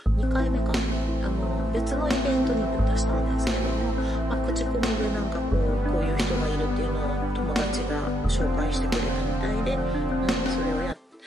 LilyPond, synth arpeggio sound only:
\new Staff \with { instrumentName = "Synth arpeggio sound" } { \time 4/4 \key a \minor \tempo 4 = 88 a16 c'16 e'16 c'16 a16 c'16 e'16 c'16 a16 c'16 e'16 c'16 a16 c'16 e'16 c'16 | a16 c'16 e'16 c'16 a16 c'16 e'16 c'16 a16 c'16 e'16 c'16 a16 c'16 e'16 c'16 | g16 b16 d'16 b16 g16 b16 d'16 b16 g16 b16 d'16 b16 g16 b16 d'16 b16 | a16 c'16 d'16 c'16 a16 c'16 d'16 c'16 a16 c'16 d'16 c'16 a16 c'16 d'16 c'16 | }